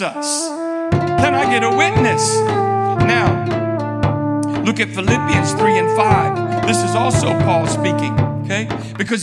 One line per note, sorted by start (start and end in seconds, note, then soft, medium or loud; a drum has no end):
0.15 0.41 D4 medium
0.40 0.50 E4 medium
0.49 0.57 D4 medium
0.56 0.93 E4 medium
0.91 5.06 A2 medium
0.91 1.43 F4 medium
0.91 1.00 F4 medium
0.91 frame drum medium
0.91 darbuka dum medium
1.01 1.07 E4 medium
1.07 1.45 F4 medium
1.18 frame drum medium
1.41 1.92 G4 medium
1.41 darbuka tek medium
1.41 frame drum medium
1.46 1.70 G4 medium
1.72 1.98 G4 medium
1.91 2.44 A4 loud
1.95 2.24 A4 medium
1.95 darbuka dum medium
1.95 frame drum medium
2.21 2.49 A4 medium
2.21 darbuka ka soft
2.43 2.95 G4 medium
2.47 2.97 G4 medium
2.47 darbuka tek medium
2.47 frame drum medium
2.74 darbuka ka soft
2.96 3.46 F4 medium
2.96 darbuka dum medium
3.00 3.45 F4 medium
3.00 frame drum medium
3.25 darbuka dum medium
3.25 frame drum medium
3.46 3.52 F4 medium
3.46 3.52 F4 soft
3.51 3.79 E4 medium
3.51 darbuka tek medium
3.51 frame drum medium
3.78 4.81 D4 medium
3.78 4.78 D4 medium
4.03 frame drum medium
4.03 darbuka dum medium
4.30 darbuka ka soft
4.54 darbuka tek medium
4.54 frame drum medium
4.81 darbuka ka soft
5.07 9.08 A2 medium
5.07 5.59 D4 medium
5.07 5.35 D4 medium
5.07 darbuka dum medium
5.07 frame drum medium
5.33 5.60 G4 medium
5.33 frame drum medium
5.33 darbuka dum medium
5.58 6.10 A4 medium
5.58 6.11 A4 medium
5.58 darbuka tek medium
5.58 frame drum medium
6.08 6.36 G4 medium
6.08 darbuka dum medium
6.08 frame drum medium
6.34 6.45 F4 medium
6.34 6.51 F4 medium
6.44 6.48 E4 medium
6.44 7.11 F4 medium
6.52 6.57 F4 medium
6.57 6.63 E4 medium
6.63 7.13 F4 medium
6.63 darbuka tek medium
6.63 frame drum medium
6.88 darbuka ka soft
7.12 7.22 E4 medium
7.12 7.27 E4 medium
7.12 darbuka dum medium
7.12 frame drum medium
7.20 7.28 D4 medium
7.26 7.65 E4 medium
7.26 7.67 E4 medium
7.39 darbuka dum medium
7.39 frame drum medium
7.64 8.43 D4 medium
7.64 8.40 D4 medium
7.64 darbuka tek medium
7.64 frame drum medium
7.92 darbuka ka soft
8.05 darbuka ka soft
8.17 darbuka dum medium
8.17 frame drum medium
8.43 darbuka ka soft
8.69 darbuka tek medium
8.69 frame drum medium
8.81 darbuka ka medium
8.95 darbuka tek medium